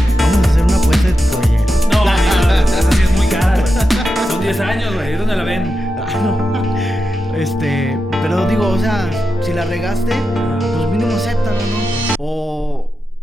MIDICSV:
0, 0, Header, 1, 7, 480
1, 0, Start_track
1, 0, Tempo, 495868
1, 426, Time_signature, 4, 2, 24, 8
1, 11765, End_track
2, 0, Start_track
2, 0, Title_t, "Ambient pad"
2, 0, Program_c, 0, 92
2, 0, Note_on_c, 0, 58, 90
2, 0, Note_on_c, 0, 62, 93
2, 0, Note_on_c, 0, 72, 89
2, 0, Note_on_c, 0, 81, 73
2, 185, Note_on_c, 0, 64, 78
2, 452, Note_on_c, 0, 74, 98
2, 1075, Note_off_c, 0, 72, 0
2, 1409, Note_off_c, 0, 62, 0
2, 4265, Note_off_c, 0, 64, 0
2, 4265, Note_off_c, 0, 81, 0
2, 4268, Note_on_c, 0, 65, 71
2, 4347, Note_on_c, 0, 79, 85
2, 4845, Note_on_c, 0, 81, 80
2, 4973, Note_off_c, 0, 74, 0
2, 8709, Note_on_c, 0, 77, 81
2, 8843, Note_off_c, 0, 79, 0
2, 9309, Note_off_c, 0, 81, 0
2, 11765, Note_off_c, 0, 58, 0
2, 11765, Note_off_c, 0, 65, 0
2, 11765, Note_off_c, 0, 77, 0
2, 11765, End_track
3, 0, Start_track
3, 0, Title_t, "Soft synth lead"
3, 0, Program_c, 1, 80
3, 8107, Note_on_c, 1, 74, 101
3, 8354, Note_off_c, 1, 74, 0
3, 8826, Note_on_c, 1, 76, 86
3, 9001, Note_off_c, 1, 76, 0
3, 9067, Note_on_c, 1, 72, 96
3, 9313, Note_off_c, 1, 72, 0
3, 10265, Note_on_c, 1, 70, 95
3, 10512, Note_off_c, 1, 70, 0
3, 10643, Note_on_c, 1, 74, 95
3, 10888, Note_off_c, 1, 74, 0
3, 10987, Note_on_c, 1, 72, 91
3, 11234, Note_off_c, 1, 72, 0
3, 11765, End_track
4, 0, Start_track
4, 0, Title_t, "Tine electric piano"
4, 0, Program_c, 2, 4
4, 0, Note_on_c, 2, 60, 72
4, 0, Note_on_c, 2, 62, 65
4, 0, Note_on_c, 2, 65, 68
4, 0, Note_on_c, 2, 69, 84
4, 160, Note_off_c, 2, 60, 0
4, 161, Note_off_c, 2, 62, 0
4, 162, Note_off_c, 2, 65, 0
4, 164, Note_off_c, 2, 69, 0
4, 185, Note_on_c, 2, 58, 91
4, 186, Note_on_c, 2, 62, 84
4, 188, Note_on_c, 2, 64, 77
4, 189, Note_on_c, 2, 69, 94
4, 401, Note_off_c, 2, 58, 0
4, 402, Note_off_c, 2, 62, 0
4, 402, Note_off_c, 2, 64, 0
4, 403, Note_off_c, 2, 69, 0
4, 423, Note_on_c, 2, 58, 75
4, 425, Note_on_c, 2, 62, 68
4, 428, Note_on_c, 2, 64, 66
4, 431, Note_on_c, 2, 69, 83
4, 2080, Note_off_c, 2, 58, 0
4, 2081, Note_off_c, 2, 62, 0
4, 2082, Note_off_c, 2, 64, 0
4, 2084, Note_off_c, 2, 69, 0
4, 2104, Note_on_c, 2, 58, 86
4, 2106, Note_on_c, 2, 62, 84
4, 2107, Note_on_c, 2, 64, 78
4, 2108, Note_on_c, 2, 69, 99
4, 2320, Note_off_c, 2, 58, 0
4, 2321, Note_off_c, 2, 62, 0
4, 2322, Note_off_c, 2, 64, 0
4, 2323, Note_off_c, 2, 69, 0
4, 2343, Note_on_c, 2, 58, 73
4, 2346, Note_on_c, 2, 62, 70
4, 2348, Note_on_c, 2, 64, 66
4, 2351, Note_on_c, 2, 69, 78
4, 3894, Note_off_c, 2, 58, 0
4, 3896, Note_off_c, 2, 62, 0
4, 3897, Note_off_c, 2, 64, 0
4, 3898, Note_off_c, 2, 69, 0
4, 3920, Note_on_c, 2, 58, 92
4, 3922, Note_on_c, 2, 62, 86
4, 3924, Note_on_c, 2, 64, 87
4, 3925, Note_on_c, 2, 69, 100
4, 4000, Note_off_c, 2, 58, 0
4, 4001, Note_off_c, 2, 62, 0
4, 4002, Note_off_c, 2, 64, 0
4, 4002, Note_off_c, 2, 69, 0
4, 4025, Note_on_c, 2, 58, 81
4, 4026, Note_on_c, 2, 62, 74
4, 4028, Note_on_c, 2, 64, 73
4, 4029, Note_on_c, 2, 69, 89
4, 4241, Note_off_c, 2, 58, 0
4, 4241, Note_off_c, 2, 62, 0
4, 4242, Note_off_c, 2, 64, 0
4, 4243, Note_off_c, 2, 69, 0
4, 4263, Note_on_c, 2, 43, 69
4, 4265, Note_on_c, 2, 58, 64
4, 4267, Note_on_c, 2, 62, 64
4, 4270, Note_on_c, 2, 65, 62
4, 4272, Note_on_c, 2, 69, 76
4, 5920, Note_off_c, 2, 43, 0
4, 5921, Note_off_c, 2, 58, 0
4, 5922, Note_off_c, 2, 62, 0
4, 5923, Note_off_c, 2, 65, 0
4, 5925, Note_off_c, 2, 69, 0
4, 5945, Note_on_c, 2, 43, 82
4, 5945, Note_on_c, 2, 58, 73
4, 5947, Note_on_c, 2, 62, 77
4, 5948, Note_on_c, 2, 65, 74
4, 5949, Note_on_c, 2, 69, 91
4, 6161, Note_off_c, 2, 43, 0
4, 6161, Note_off_c, 2, 58, 0
4, 6162, Note_off_c, 2, 62, 0
4, 6162, Note_off_c, 2, 65, 0
4, 6163, Note_off_c, 2, 69, 0
4, 6182, Note_on_c, 2, 43, 70
4, 6184, Note_on_c, 2, 58, 63
4, 6187, Note_on_c, 2, 62, 63
4, 6188, Note_on_c, 2, 65, 66
4, 6191, Note_on_c, 2, 69, 77
4, 7839, Note_off_c, 2, 43, 0
4, 7841, Note_off_c, 2, 58, 0
4, 7842, Note_off_c, 2, 62, 0
4, 7843, Note_off_c, 2, 65, 0
4, 7844, Note_off_c, 2, 69, 0
4, 7865, Note_on_c, 2, 43, 82
4, 7866, Note_on_c, 2, 58, 73
4, 7867, Note_on_c, 2, 62, 75
4, 7868, Note_on_c, 2, 65, 76
4, 7869, Note_on_c, 2, 69, 92
4, 8081, Note_off_c, 2, 43, 0
4, 8081, Note_off_c, 2, 58, 0
4, 8082, Note_off_c, 2, 62, 0
4, 8082, Note_off_c, 2, 65, 0
4, 8083, Note_off_c, 2, 69, 0
4, 8102, Note_on_c, 2, 43, 72
4, 8104, Note_on_c, 2, 58, 65
4, 8106, Note_on_c, 2, 62, 63
4, 8109, Note_on_c, 2, 65, 67
4, 8111, Note_on_c, 2, 69, 78
4, 9759, Note_off_c, 2, 43, 0
4, 9760, Note_off_c, 2, 58, 0
4, 9761, Note_off_c, 2, 62, 0
4, 9763, Note_off_c, 2, 65, 0
4, 9764, Note_off_c, 2, 69, 0
4, 9784, Note_on_c, 2, 43, 85
4, 9785, Note_on_c, 2, 58, 74
4, 9786, Note_on_c, 2, 62, 78
4, 9788, Note_on_c, 2, 65, 75
4, 9788, Note_on_c, 2, 69, 90
4, 10000, Note_off_c, 2, 43, 0
4, 10001, Note_off_c, 2, 58, 0
4, 10002, Note_off_c, 2, 62, 0
4, 10002, Note_off_c, 2, 65, 0
4, 10003, Note_off_c, 2, 69, 0
4, 10022, Note_on_c, 2, 43, 72
4, 10024, Note_on_c, 2, 58, 67
4, 10027, Note_on_c, 2, 62, 65
4, 10028, Note_on_c, 2, 65, 62
4, 10030, Note_on_c, 2, 69, 81
4, 11679, Note_off_c, 2, 43, 0
4, 11680, Note_off_c, 2, 58, 0
4, 11682, Note_off_c, 2, 62, 0
4, 11682, Note_off_c, 2, 65, 0
4, 11684, Note_off_c, 2, 69, 0
4, 11704, Note_on_c, 2, 43, 85
4, 11705, Note_on_c, 2, 58, 75
4, 11706, Note_on_c, 2, 62, 80
4, 11707, Note_on_c, 2, 65, 75
4, 11709, Note_on_c, 2, 69, 92
4, 11765, Note_off_c, 2, 43, 0
4, 11765, Note_off_c, 2, 58, 0
4, 11765, Note_off_c, 2, 62, 0
4, 11765, Note_off_c, 2, 65, 0
4, 11765, Note_off_c, 2, 69, 0
4, 11765, End_track
5, 0, Start_track
5, 0, Title_t, "Analog synth bass"
5, 0, Program_c, 3, 38
5, 187, Note_on_c, 3, 36, 92
5, 276, Note_off_c, 3, 36, 0
5, 324, Note_on_c, 3, 36, 95
5, 728, Note_off_c, 3, 36, 0
5, 803, Note_on_c, 3, 36, 98
5, 1090, Note_off_c, 3, 36, 0
5, 1146, Note_on_c, 3, 36, 86
5, 1236, Note_off_c, 3, 36, 0
5, 1626, Note_on_c, 3, 34, 97
5, 1716, Note_off_c, 3, 34, 0
5, 2106, Note_on_c, 3, 31, 85
5, 2196, Note_off_c, 3, 31, 0
5, 2243, Note_on_c, 3, 34, 105
5, 2311, Note_off_c, 3, 34, 0
5, 2723, Note_on_c, 3, 36, 98
5, 3009, Note_off_c, 3, 36, 0
5, 3065, Note_on_c, 3, 36, 90
5, 3155, Note_off_c, 3, 36, 0
5, 3546, Note_on_c, 3, 31, 84
5, 3636, Note_off_c, 3, 31, 0
5, 3683, Note_on_c, 3, 34, 101
5, 3751, Note_off_c, 3, 34, 0
5, 11765, End_track
6, 0, Start_track
6, 0, Title_t, "Reverse cymbal"
6, 0, Program_c, 4, 119
6, 10986, Note_on_c, 4, 60, 76
6, 11765, Note_off_c, 4, 60, 0
6, 11765, End_track
7, 0, Start_track
7, 0, Title_t, "Drums"
7, 74, Note_on_c, 9, 63, 91
7, 85, Note_on_c, 9, 82, 38
7, 171, Note_off_c, 9, 63, 0
7, 181, Note_off_c, 9, 82, 0
7, 182, Note_on_c, 9, 62, 53
7, 185, Note_on_c, 9, 46, 97
7, 279, Note_off_c, 9, 62, 0
7, 282, Note_off_c, 9, 46, 0
7, 322, Note_on_c, 9, 37, 86
7, 322, Note_on_c, 9, 42, 65
7, 326, Note_on_c, 9, 82, 71
7, 419, Note_off_c, 9, 37, 0
7, 419, Note_off_c, 9, 42, 0
7, 421, Note_on_c, 9, 62, 73
7, 423, Note_off_c, 9, 82, 0
7, 425, Note_on_c, 9, 37, 67
7, 425, Note_on_c, 9, 42, 55
7, 425, Note_on_c, 9, 82, 63
7, 427, Note_on_c, 9, 36, 112
7, 518, Note_off_c, 9, 62, 0
7, 521, Note_off_c, 9, 82, 0
7, 522, Note_off_c, 9, 37, 0
7, 522, Note_off_c, 9, 42, 0
7, 523, Note_off_c, 9, 36, 0
7, 561, Note_on_c, 9, 82, 40
7, 657, Note_off_c, 9, 82, 0
7, 664, Note_on_c, 9, 63, 91
7, 665, Note_on_c, 9, 46, 103
7, 761, Note_off_c, 9, 63, 0
7, 762, Note_off_c, 9, 46, 0
7, 802, Note_on_c, 9, 42, 73
7, 805, Note_on_c, 9, 62, 54
7, 805, Note_on_c, 9, 82, 73
7, 899, Note_off_c, 9, 42, 0
7, 900, Note_on_c, 9, 38, 122
7, 902, Note_off_c, 9, 62, 0
7, 902, Note_off_c, 9, 82, 0
7, 902, Note_on_c, 9, 82, 59
7, 905, Note_on_c, 9, 42, 58
7, 907, Note_on_c, 9, 36, 110
7, 997, Note_off_c, 9, 38, 0
7, 999, Note_off_c, 9, 82, 0
7, 1002, Note_off_c, 9, 42, 0
7, 1003, Note_off_c, 9, 36, 0
7, 1039, Note_on_c, 9, 62, 75
7, 1045, Note_on_c, 9, 82, 37
7, 1136, Note_off_c, 9, 62, 0
7, 1142, Note_off_c, 9, 82, 0
7, 1145, Note_on_c, 9, 46, 108
7, 1242, Note_off_c, 9, 46, 0
7, 1280, Note_on_c, 9, 82, 71
7, 1283, Note_on_c, 9, 37, 88
7, 1283, Note_on_c, 9, 42, 69
7, 1376, Note_off_c, 9, 82, 0
7, 1379, Note_off_c, 9, 37, 0
7, 1379, Note_off_c, 9, 42, 0
7, 1385, Note_on_c, 9, 42, 51
7, 1386, Note_on_c, 9, 36, 106
7, 1387, Note_on_c, 9, 82, 61
7, 1388, Note_on_c, 9, 63, 61
7, 1390, Note_on_c, 9, 62, 61
7, 1482, Note_off_c, 9, 42, 0
7, 1483, Note_off_c, 9, 36, 0
7, 1484, Note_off_c, 9, 82, 0
7, 1485, Note_off_c, 9, 63, 0
7, 1486, Note_off_c, 9, 62, 0
7, 1526, Note_on_c, 9, 82, 33
7, 1623, Note_off_c, 9, 82, 0
7, 1626, Note_on_c, 9, 46, 98
7, 1631, Note_on_c, 9, 62, 81
7, 1631, Note_on_c, 9, 64, 90
7, 1723, Note_off_c, 9, 46, 0
7, 1728, Note_off_c, 9, 62, 0
7, 1728, Note_off_c, 9, 64, 0
7, 1755, Note_on_c, 9, 82, 65
7, 1763, Note_on_c, 9, 42, 65
7, 1852, Note_off_c, 9, 82, 0
7, 1860, Note_off_c, 9, 42, 0
7, 1861, Note_on_c, 9, 38, 109
7, 1866, Note_on_c, 9, 36, 118
7, 1866, Note_on_c, 9, 42, 53
7, 1866, Note_on_c, 9, 82, 61
7, 1958, Note_off_c, 9, 38, 0
7, 1962, Note_off_c, 9, 82, 0
7, 1963, Note_off_c, 9, 36, 0
7, 1963, Note_off_c, 9, 42, 0
7, 1997, Note_on_c, 9, 62, 54
7, 2001, Note_on_c, 9, 63, 91
7, 2002, Note_on_c, 9, 82, 38
7, 2094, Note_off_c, 9, 62, 0
7, 2098, Note_off_c, 9, 63, 0
7, 2098, Note_off_c, 9, 82, 0
7, 2106, Note_on_c, 9, 46, 95
7, 2203, Note_off_c, 9, 46, 0
7, 2235, Note_on_c, 9, 82, 70
7, 2238, Note_on_c, 9, 62, 79
7, 2242, Note_on_c, 9, 37, 86
7, 2242, Note_on_c, 9, 42, 67
7, 2332, Note_off_c, 9, 82, 0
7, 2335, Note_off_c, 9, 62, 0
7, 2339, Note_off_c, 9, 37, 0
7, 2339, Note_off_c, 9, 42, 0
7, 2346, Note_on_c, 9, 36, 115
7, 2346, Note_on_c, 9, 37, 62
7, 2346, Note_on_c, 9, 42, 57
7, 2346, Note_on_c, 9, 82, 63
7, 2443, Note_off_c, 9, 36, 0
7, 2443, Note_off_c, 9, 37, 0
7, 2443, Note_off_c, 9, 42, 0
7, 2443, Note_off_c, 9, 82, 0
7, 2478, Note_on_c, 9, 82, 36
7, 2575, Note_off_c, 9, 82, 0
7, 2577, Note_on_c, 9, 62, 53
7, 2586, Note_on_c, 9, 46, 99
7, 2587, Note_on_c, 9, 63, 89
7, 2674, Note_off_c, 9, 62, 0
7, 2683, Note_off_c, 9, 46, 0
7, 2684, Note_off_c, 9, 63, 0
7, 2723, Note_on_c, 9, 42, 72
7, 2725, Note_on_c, 9, 82, 76
7, 2820, Note_off_c, 9, 42, 0
7, 2821, Note_off_c, 9, 82, 0
7, 2821, Note_on_c, 9, 38, 127
7, 2821, Note_on_c, 9, 82, 66
7, 2822, Note_on_c, 9, 62, 87
7, 2826, Note_on_c, 9, 36, 116
7, 2826, Note_on_c, 9, 42, 57
7, 2918, Note_off_c, 9, 38, 0
7, 2918, Note_off_c, 9, 82, 0
7, 2919, Note_off_c, 9, 62, 0
7, 2923, Note_off_c, 9, 36, 0
7, 2923, Note_off_c, 9, 42, 0
7, 2959, Note_on_c, 9, 82, 39
7, 2963, Note_on_c, 9, 46, 58
7, 3056, Note_off_c, 9, 82, 0
7, 3060, Note_off_c, 9, 46, 0
7, 3065, Note_on_c, 9, 46, 108
7, 3162, Note_off_c, 9, 46, 0
7, 3198, Note_on_c, 9, 62, 53
7, 3200, Note_on_c, 9, 82, 74
7, 3202, Note_on_c, 9, 37, 77
7, 3202, Note_on_c, 9, 42, 65
7, 3207, Note_on_c, 9, 64, 89
7, 3295, Note_off_c, 9, 62, 0
7, 3297, Note_off_c, 9, 82, 0
7, 3299, Note_off_c, 9, 37, 0
7, 3299, Note_off_c, 9, 42, 0
7, 3303, Note_off_c, 9, 64, 0
7, 3305, Note_on_c, 9, 42, 55
7, 3306, Note_on_c, 9, 36, 106
7, 3306, Note_on_c, 9, 82, 64
7, 3313, Note_on_c, 9, 63, 67
7, 3402, Note_off_c, 9, 42, 0
7, 3403, Note_off_c, 9, 36, 0
7, 3403, Note_off_c, 9, 82, 0
7, 3409, Note_off_c, 9, 63, 0
7, 3439, Note_on_c, 9, 82, 38
7, 3441, Note_on_c, 9, 62, 83
7, 3536, Note_off_c, 9, 82, 0
7, 3537, Note_off_c, 9, 62, 0
7, 3545, Note_on_c, 9, 46, 103
7, 3642, Note_off_c, 9, 46, 0
7, 3675, Note_on_c, 9, 82, 79
7, 3682, Note_on_c, 9, 42, 66
7, 3683, Note_on_c, 9, 36, 57
7, 3772, Note_off_c, 9, 82, 0
7, 3779, Note_off_c, 9, 42, 0
7, 3780, Note_off_c, 9, 36, 0
7, 3780, Note_on_c, 9, 38, 119
7, 3785, Note_on_c, 9, 42, 51
7, 3785, Note_on_c, 9, 62, 54
7, 3785, Note_on_c, 9, 82, 63
7, 3876, Note_off_c, 9, 38, 0
7, 3881, Note_off_c, 9, 42, 0
7, 3881, Note_off_c, 9, 82, 0
7, 3882, Note_off_c, 9, 62, 0
7, 3928, Note_on_c, 9, 82, 35
7, 3933, Note_on_c, 9, 63, 95
7, 4025, Note_off_c, 9, 82, 0
7, 4025, Note_on_c, 9, 46, 95
7, 4029, Note_off_c, 9, 63, 0
7, 4029, Note_on_c, 9, 62, 84
7, 4122, Note_off_c, 9, 46, 0
7, 4126, Note_off_c, 9, 62, 0
7, 4161, Note_on_c, 9, 37, 84
7, 4161, Note_on_c, 9, 42, 68
7, 4168, Note_on_c, 9, 82, 79
7, 4258, Note_off_c, 9, 37, 0
7, 4258, Note_off_c, 9, 42, 0
7, 4265, Note_off_c, 9, 82, 0
7, 4265, Note_on_c, 9, 49, 80
7, 4361, Note_off_c, 9, 49, 0
7, 4505, Note_on_c, 9, 46, 100
7, 4602, Note_off_c, 9, 46, 0
7, 4985, Note_on_c, 9, 46, 100
7, 5082, Note_off_c, 9, 46, 0
7, 5465, Note_on_c, 9, 46, 97
7, 5562, Note_off_c, 9, 46, 0
7, 5945, Note_on_c, 9, 46, 98
7, 6042, Note_off_c, 9, 46, 0
7, 6426, Note_on_c, 9, 46, 98
7, 6523, Note_off_c, 9, 46, 0
7, 6803, Note_on_c, 9, 46, 60
7, 6900, Note_off_c, 9, 46, 0
7, 6906, Note_on_c, 9, 46, 108
7, 7002, Note_off_c, 9, 46, 0
7, 7385, Note_on_c, 9, 46, 104
7, 7482, Note_off_c, 9, 46, 0
7, 7865, Note_on_c, 9, 46, 102
7, 7962, Note_off_c, 9, 46, 0
7, 8345, Note_on_c, 9, 46, 104
7, 8442, Note_off_c, 9, 46, 0
7, 8826, Note_on_c, 9, 46, 111
7, 8922, Note_off_c, 9, 46, 0
7, 9305, Note_on_c, 9, 46, 109
7, 9402, Note_off_c, 9, 46, 0
7, 9785, Note_on_c, 9, 46, 98
7, 9882, Note_off_c, 9, 46, 0
7, 10265, Note_on_c, 9, 46, 103
7, 10362, Note_off_c, 9, 46, 0
7, 10643, Note_on_c, 9, 46, 60
7, 10740, Note_off_c, 9, 46, 0
7, 10746, Note_on_c, 9, 46, 104
7, 10842, Note_off_c, 9, 46, 0
7, 11226, Note_on_c, 9, 46, 106
7, 11323, Note_off_c, 9, 46, 0
7, 11705, Note_on_c, 9, 46, 103
7, 11765, Note_off_c, 9, 46, 0
7, 11765, End_track
0, 0, End_of_file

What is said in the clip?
Vamos a hacer una apuesta de tu cabellera. No, ni madre, esa sí es muy cara, güey. Son 10 años, güey. ¿Dónde la ven? Ah, no. Este, pero digo, o sea, si la regaste, pues mínimo acéptalo, ¿no? O